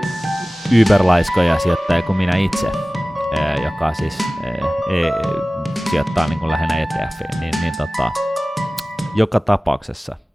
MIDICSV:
0, 0, Header, 1, 5, 480
1, 0, Start_track
1, 0, Tempo, 416667
1, 35, Time_signature, 4, 2, 24, 8
1, 10581, End_track
2, 0, Start_track
2, 0, Title_t, "Synth bell"
2, 0, Program_c, 0, 98
2, 33, Note_on_c, 0, 81, 97
2, 42, Note_on_c, 0, 93, 80
2, 222, Note_off_c, 0, 81, 0
2, 228, Note_off_c, 0, 93, 0
2, 279, Note_on_c, 0, 79, 76
2, 288, Note_on_c, 0, 91, 58
2, 953, Note_off_c, 0, 79, 0
2, 958, Note_off_c, 0, 91, 0
2, 993, Note_on_c, 0, 81, 87
2, 1002, Note_on_c, 0, 93, 72
2, 1445, Note_off_c, 0, 81, 0
2, 1450, Note_off_c, 0, 93, 0
2, 1469, Note_on_c, 0, 83, 83
2, 1478, Note_on_c, 0, 95, 64
2, 1660, Note_off_c, 0, 83, 0
2, 1665, Note_off_c, 0, 95, 0
2, 1713, Note_on_c, 0, 85, 74
2, 1722, Note_on_c, 0, 73, 57
2, 1902, Note_off_c, 0, 85, 0
2, 1908, Note_off_c, 0, 73, 0
2, 1952, Note_on_c, 0, 86, 101
2, 1961, Note_on_c, 0, 74, 81
2, 2142, Note_off_c, 0, 86, 0
2, 2147, Note_off_c, 0, 74, 0
2, 2195, Note_on_c, 0, 83, 76
2, 2204, Note_on_c, 0, 95, 59
2, 2871, Note_off_c, 0, 83, 0
2, 2876, Note_off_c, 0, 95, 0
2, 2920, Note_on_c, 0, 85, 92
2, 2929, Note_on_c, 0, 73, 70
2, 3106, Note_off_c, 0, 85, 0
2, 3112, Note_off_c, 0, 73, 0
2, 3151, Note_on_c, 0, 86, 85
2, 3160, Note_on_c, 0, 74, 66
2, 3341, Note_off_c, 0, 86, 0
2, 3346, Note_off_c, 0, 74, 0
2, 3398, Note_on_c, 0, 83, 82
2, 3408, Note_on_c, 0, 95, 64
2, 3586, Note_off_c, 0, 83, 0
2, 3591, Note_off_c, 0, 95, 0
2, 3633, Note_on_c, 0, 85, 79
2, 3642, Note_on_c, 0, 73, 58
2, 3822, Note_off_c, 0, 85, 0
2, 3828, Note_off_c, 0, 73, 0
2, 3873, Note_on_c, 0, 83, 108
2, 3882, Note_on_c, 0, 95, 90
2, 4062, Note_off_c, 0, 83, 0
2, 4068, Note_off_c, 0, 95, 0
2, 4120, Note_on_c, 0, 81, 81
2, 4129, Note_on_c, 0, 93, 59
2, 4794, Note_off_c, 0, 81, 0
2, 4799, Note_off_c, 0, 93, 0
2, 4832, Note_on_c, 0, 83, 88
2, 4841, Note_on_c, 0, 95, 66
2, 5284, Note_off_c, 0, 83, 0
2, 5289, Note_off_c, 0, 95, 0
2, 5320, Note_on_c, 0, 85, 89
2, 5330, Note_on_c, 0, 73, 75
2, 5507, Note_off_c, 0, 85, 0
2, 5512, Note_off_c, 0, 73, 0
2, 5553, Note_on_c, 0, 86, 77
2, 5563, Note_on_c, 0, 74, 58
2, 5742, Note_off_c, 0, 86, 0
2, 5748, Note_off_c, 0, 74, 0
2, 5793, Note_on_c, 0, 88, 100
2, 5802, Note_on_c, 0, 76, 77
2, 5982, Note_off_c, 0, 88, 0
2, 5988, Note_off_c, 0, 76, 0
2, 6033, Note_on_c, 0, 85, 74
2, 6042, Note_on_c, 0, 73, 58
2, 6711, Note_off_c, 0, 85, 0
2, 6715, Note_off_c, 0, 73, 0
2, 6756, Note_on_c, 0, 83, 85
2, 6765, Note_on_c, 0, 95, 70
2, 7432, Note_off_c, 0, 83, 0
2, 7437, Note_off_c, 0, 95, 0
2, 7477, Note_on_c, 0, 81, 74
2, 7486, Note_on_c, 0, 93, 66
2, 7665, Note_off_c, 0, 81, 0
2, 7670, Note_off_c, 0, 93, 0
2, 7713, Note_on_c, 0, 81, 99
2, 7722, Note_on_c, 0, 93, 81
2, 7902, Note_off_c, 0, 81, 0
2, 7908, Note_off_c, 0, 93, 0
2, 7959, Note_on_c, 0, 79, 81
2, 7968, Note_on_c, 0, 91, 58
2, 8633, Note_off_c, 0, 79, 0
2, 8639, Note_off_c, 0, 91, 0
2, 8673, Note_on_c, 0, 81, 89
2, 8682, Note_on_c, 0, 93, 74
2, 9125, Note_off_c, 0, 81, 0
2, 9130, Note_off_c, 0, 93, 0
2, 9149, Note_on_c, 0, 83, 81
2, 9158, Note_on_c, 0, 95, 65
2, 9340, Note_off_c, 0, 83, 0
2, 9345, Note_off_c, 0, 95, 0
2, 9392, Note_on_c, 0, 85, 73
2, 9401, Note_on_c, 0, 73, 58
2, 9582, Note_off_c, 0, 85, 0
2, 9588, Note_off_c, 0, 73, 0
2, 9634, Note_on_c, 0, 86, 97
2, 9643, Note_on_c, 0, 74, 80
2, 9823, Note_off_c, 0, 86, 0
2, 9828, Note_off_c, 0, 74, 0
2, 9875, Note_on_c, 0, 83, 75
2, 9884, Note_on_c, 0, 95, 57
2, 10552, Note_off_c, 0, 83, 0
2, 10556, Note_off_c, 0, 95, 0
2, 10581, End_track
3, 0, Start_track
3, 0, Title_t, "808-style bass"
3, 0, Program_c, 1, 38
3, 34, Note_on_c, 1, 33, 108
3, 265, Note_off_c, 1, 33, 0
3, 273, Note_on_c, 1, 33, 103
3, 735, Note_off_c, 1, 33, 0
3, 754, Note_on_c, 1, 33, 100
3, 1908, Note_off_c, 1, 33, 0
3, 2193, Note_on_c, 1, 31, 104
3, 2654, Note_off_c, 1, 31, 0
3, 2674, Note_on_c, 1, 31, 105
3, 3034, Note_on_c, 1, 35, 95
3, 3052, Note_off_c, 1, 31, 0
3, 3148, Note_off_c, 1, 35, 0
3, 3154, Note_on_c, 1, 31, 107
3, 3385, Note_off_c, 1, 31, 0
3, 3395, Note_on_c, 1, 38, 107
3, 3855, Note_off_c, 1, 38, 0
3, 3875, Note_on_c, 1, 35, 110
3, 4105, Note_off_c, 1, 35, 0
3, 4113, Note_on_c, 1, 35, 103
3, 4575, Note_off_c, 1, 35, 0
3, 4595, Note_on_c, 1, 35, 102
3, 5988, Note_off_c, 1, 35, 0
3, 6034, Note_on_c, 1, 35, 102
3, 6495, Note_off_c, 1, 35, 0
3, 6515, Note_on_c, 1, 35, 103
3, 6975, Note_off_c, 1, 35, 0
3, 6994, Note_on_c, 1, 35, 105
3, 7225, Note_off_c, 1, 35, 0
3, 7235, Note_on_c, 1, 35, 110
3, 7695, Note_off_c, 1, 35, 0
3, 7714, Note_on_c, 1, 33, 114
3, 7945, Note_off_c, 1, 33, 0
3, 7953, Note_on_c, 1, 33, 104
3, 8415, Note_off_c, 1, 33, 0
3, 8435, Note_on_c, 1, 33, 103
3, 9588, Note_off_c, 1, 33, 0
3, 9873, Note_on_c, 1, 31, 102
3, 10334, Note_off_c, 1, 31, 0
3, 10354, Note_on_c, 1, 31, 104
3, 10581, Note_off_c, 1, 31, 0
3, 10581, End_track
4, 0, Start_track
4, 0, Title_t, "Downlifter"
4, 0, Program_c, 2, 103
4, 34, Note_on_c, 2, 60, 83
4, 3874, Note_off_c, 2, 60, 0
4, 10581, End_track
5, 0, Start_track
5, 0, Title_t, "Drums"
5, 34, Note_on_c, 9, 36, 120
5, 149, Note_off_c, 9, 36, 0
5, 273, Note_on_c, 9, 36, 93
5, 388, Note_off_c, 9, 36, 0
5, 754, Note_on_c, 9, 36, 102
5, 869, Note_off_c, 9, 36, 0
5, 994, Note_on_c, 9, 38, 115
5, 1109, Note_off_c, 9, 38, 0
5, 2193, Note_on_c, 9, 36, 96
5, 2308, Note_off_c, 9, 36, 0
5, 2674, Note_on_c, 9, 36, 99
5, 2790, Note_off_c, 9, 36, 0
5, 2914, Note_on_c, 9, 38, 120
5, 3030, Note_off_c, 9, 38, 0
5, 3154, Note_on_c, 9, 36, 105
5, 3269, Note_off_c, 9, 36, 0
5, 3394, Note_on_c, 9, 36, 98
5, 3510, Note_off_c, 9, 36, 0
5, 3875, Note_on_c, 9, 36, 116
5, 3990, Note_off_c, 9, 36, 0
5, 4113, Note_on_c, 9, 36, 98
5, 4229, Note_off_c, 9, 36, 0
5, 4595, Note_on_c, 9, 36, 102
5, 4710, Note_off_c, 9, 36, 0
5, 4835, Note_on_c, 9, 38, 118
5, 4950, Note_off_c, 9, 38, 0
5, 6034, Note_on_c, 9, 36, 99
5, 6149, Note_off_c, 9, 36, 0
5, 6515, Note_on_c, 9, 36, 98
5, 6630, Note_off_c, 9, 36, 0
5, 6634, Note_on_c, 9, 38, 66
5, 6750, Note_off_c, 9, 38, 0
5, 6754, Note_on_c, 9, 38, 119
5, 6869, Note_off_c, 9, 38, 0
5, 6994, Note_on_c, 9, 36, 106
5, 7109, Note_off_c, 9, 36, 0
5, 7115, Note_on_c, 9, 38, 67
5, 7230, Note_off_c, 9, 38, 0
5, 7235, Note_on_c, 9, 36, 98
5, 7350, Note_off_c, 9, 36, 0
5, 7714, Note_on_c, 9, 36, 120
5, 7714, Note_on_c, 9, 42, 72
5, 7829, Note_off_c, 9, 42, 0
5, 7830, Note_off_c, 9, 36, 0
5, 7953, Note_on_c, 9, 36, 94
5, 7954, Note_on_c, 9, 42, 87
5, 8069, Note_off_c, 9, 36, 0
5, 8069, Note_off_c, 9, 42, 0
5, 8194, Note_on_c, 9, 42, 82
5, 8309, Note_off_c, 9, 42, 0
5, 8434, Note_on_c, 9, 36, 102
5, 8438, Note_on_c, 9, 42, 65
5, 8550, Note_off_c, 9, 36, 0
5, 8553, Note_off_c, 9, 42, 0
5, 8674, Note_on_c, 9, 38, 121
5, 8676, Note_on_c, 9, 42, 69
5, 8789, Note_off_c, 9, 38, 0
5, 8791, Note_off_c, 9, 42, 0
5, 8913, Note_on_c, 9, 42, 79
5, 9028, Note_off_c, 9, 42, 0
5, 9150, Note_on_c, 9, 42, 74
5, 9265, Note_off_c, 9, 42, 0
5, 9392, Note_on_c, 9, 42, 85
5, 9507, Note_off_c, 9, 42, 0
5, 9634, Note_on_c, 9, 42, 69
5, 9749, Note_off_c, 9, 42, 0
5, 9873, Note_on_c, 9, 36, 100
5, 9873, Note_on_c, 9, 42, 87
5, 9988, Note_off_c, 9, 36, 0
5, 9989, Note_off_c, 9, 42, 0
5, 10114, Note_on_c, 9, 42, 78
5, 10229, Note_off_c, 9, 42, 0
5, 10354, Note_on_c, 9, 36, 98
5, 10358, Note_on_c, 9, 42, 66
5, 10470, Note_off_c, 9, 36, 0
5, 10473, Note_off_c, 9, 42, 0
5, 10581, End_track
0, 0, End_of_file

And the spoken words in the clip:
yberlaiskoja sijoittajia kuin minä itse, joka siis eh, eh, sijoittaa niin kuin lähinnä ETFiin, niin, niin tota, joka tapauksessa